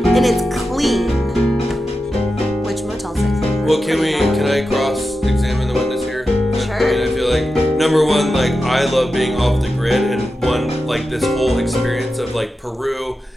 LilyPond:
<<
  \new Staff \with { instrumentName = "Nylon-string guitar" } { \time 4/4 \key aes \major \tempo 4 = 116 << { <bes f' aes'>4. <bes f' aes'>4 <bes f' aes'>4. | <ees' g' c''>8 <ees' g' c''>2 <ees' g' c''>4. | <ees' g' c''>8 r8 <ees' g' c''>4. r8 <ees' g' c''>8 r8 | <c' g' bes'>8 r8 <c' g' bes'>4. <c' g' bes'>4 <aes ees' g'>8~ |
<aes ees' g'>4. <aes ees' g'>4. <aes ees' g'>8 r8 | <des' g' c''>4 r8 <des' g' c''>4 <des' g' c''>4. | } \\ { ges2 des2 | aes2 aes2 | aes2 aes2 | aes2 ees2 |
f2 c2 | ees2 bes,2 | } >> }
  \new Staff \with { instrumentName = "Upright bass" } { \clef bass \time 4/4 \key aes \major ges,,2 des,8 des,8 r4 | aes,,2 c,8 c,8 r4 | aes,,2 c,8 c,8 r4 | aes,,2 ees,8 ees,8 r4 |
f,,2 c,8 c,8 r4 | ees,2 bes,,8 bes,,8 r4 | }
  \new DrumStaff \with { instrumentName = "Drums" } \drummode { \time 4/4 <bd ss sn>8 sn8 <ss sn>8 <bd sn>8 <bd sn>8 sn8 <ss sn>8 <bd sn>8 | <bd sn>8 <ss sn>8 sn8 <bd sn>8 <bd sn>8 <ss sn>8 sn8 <bd sn>8 | <bd ss sn>8 sn8 <ss sn>8 <bd sn>8 <bd sn>8 sn8 <ss sn>8 <bd sn>8 | <bd sn>8 <ss sn>8 sn8 <bd sn>8 <bd sn>8 <ss sn>8 sn8 <bd sn>8 |
<bd ss sn>8 sn8 <ss sn>8 <bd sn>8 <bd sn>8 sn8 <ss sn>8 <bd sn>8 | <bd sn>8 <ss sn>8 sn8 <bd sn>8 <bd sn>8 <ss sn>8 sn8 <bd sn>8 | }
>>